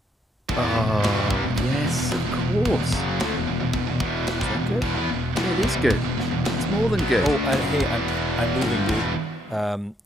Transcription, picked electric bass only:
0.50 0.62 E1 medium
0.63 0.76 E2 medium
0.77 1.02 E1 medium
1.04 1.29 E1 medium
1.30 1.43 C2 loud
1.44 1.57 E1 medium
1.58 1.70 E1 medium
1.72 1.84 E1 medium
1.85 1.98 E1 medium
2.00 2.12 E1 medium
2.12 2.24 E1 medium
2.25 2.38 E1 medium
2.39 2.64 E1 medium
2.66 2.78 E1 medium
2.79 2.92 E1 medium
2.93 3.18 F#1 medium
3.21 3.33 D2 loud
3.34 3.47 E1 medium
3.48 3.60 E1 medium
3.62 3.73 E1 medium
3.74 3.87 E1 medium
3.89 4.00 E1 medium
4.01 4.39 E1 loud
4.41 4.54 C2 loud
4.56 4.81 E1 medium
4.82 4.95 E1 medium
4.97 5.09 E2 loud
5.11 5.35 E1 medium
5.38 5.63 E1 medium
5.64 5.76 C2 loud
5.78 5.90 E1 medium
5.91 6.03 E1 medium
6.05 6.17 E1 medium
6.18 6.31 E1 medium
6.32 6.44 E1 medium
6.47 6.59 E1 medium
6.59 6.72 E1 medium
6.74 6.98 E1 medium
6.99 7.25 B1 loud
7.26 7.52 D2 medium
7.53 7.78 F#1 medium
7.80 8.58 E1 loud
8.63 8.88 G1 medium
8.90 9.15 E1 loud

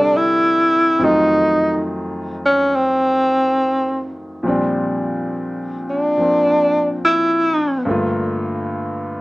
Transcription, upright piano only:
0.00 0.98 D2 soft
0.00 0.99 C3 soft
0.00 0.99 D3 soft
0.00 1.01 F3 soft
0.00 1.00 G3 soft
0.00 1.02 C4 soft
0.00 1.00 D4 soft
0.00 1.03 E4 medium
0.00 1.01 A4 soft
0.99 4.44 F2 soft
0.99 4.44 D#3 soft
0.99 4.45 F#3 soft
1.03 4.46 A3 soft
1.03 4.46 F4 medium
4.43 7.85 A#2 medium
4.43 6.16 F3 soft
4.43 7.86 G3 soft
4.43 6.19 C4 soft
4.48 7.87 D4 medium
6.17 7.86 F3 soft
6.17 7.87 A#3 soft
6.17 7.88 C4 soft
7.85 9.21 G2 medium
7.85 9.21 D3 soft
7.85 9.21 A3 soft
7.85 9.21 A#3 soft
7.90 9.21 F4 medium

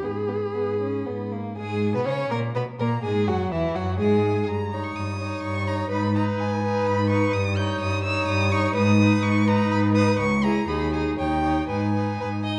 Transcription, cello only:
0.03 0.49 G#2 medium
0.55 1.00 G#2 soft
1.06 1.51 G#2 medium
1.57 1.96 G#2 medium
1.94 2.06 B2 medium
2.06 2.30 C#3 medium
2.30 2.54 A#2 medium
2.55 2.63 B2 medium
2.79 3.02 A#2 medium
3.03 3.29 G#2 medium
3.27 3.50 F#2 medium
3.51 3.74 E2 medium
3.75 4.00 F#2 medium
3.99 4.46 G#2 medium
4.47 4.89 G2 medium
4.95 5.37 G2 medium
5.42 5.84 G2 medium
5.90 6.32 G#2 medium
6.38 6.80 G#2 medium
6.85 7.27 G#2 medium
7.33 7.75 G2 loud
7.80 8.22 G2 medium
8.27 8.69 G2 loud
8.74 9.17 G#2 loud
9.22 9.65 G#2 loud
9.71 10.14 G#2 loud
10.19 10.62 C#2 loud
10.68 11.12 D#2 medium
11.18 11.63 D#2 medium
11.69 12.14 G#2 medium
12.20 12.59 G#2 medium

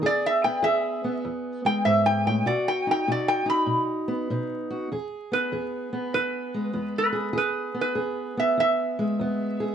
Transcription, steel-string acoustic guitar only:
0.00 0.60 E2 medium
0.00 0.45 B3 medium
0.00 0.61 G#4 medium
0.45 1.04 B3 medium
0.62 1.20 E2 medium
0.62 2.44 G#4 medium
1.04 2.86 B3 medium
1.25 1.82 E2 medium
1.65 2.45 G#3 medium
1.85 2.26 G#2 medium
2.26 2.45 A2 medium
2.46 3.04 B2 medium
2.46 3.07 F#4 medium
2.87 3.45 D#4 medium
3.08 3.65 B2 medium
3.08 4.69 F#4 medium
3.46 4.29 D#4 medium
3.66 4.25 B2 medium
4.08 4.88 B3 medium
4.30 4.87 B2 medium
4.30 4.89 D#4 medium
4.71 4.89 F#4 medium
4.92 5.49 E2 medium
4.92 5.52 G#4 medium
5.32 5.92 B3 medium
5.52 6.09 E2 medium
5.52 7.11 G#4 medium
5.93 6.72 B3 medium
6.14 6.71 E2 medium
6.54 7.34 G#3 medium
6.73 7.32 E2 medium
6.73 7.73 B3 medium
7.12 7.32 G#4 medium
7.33 7.92 E2 medium
7.33 7.94 G#4 medium
7.74 8.36 B3 medium
7.95 8.53 E2 medium
7.95 9.59 G#4 medium
8.37 9.20 B3 medium
8.58 9.15 E2 medium
8.99 9.75 G#3 medium
9.19 9.75 E2 medium
9.19 9.75 B3 medium
9.60 9.75 G#4 medium

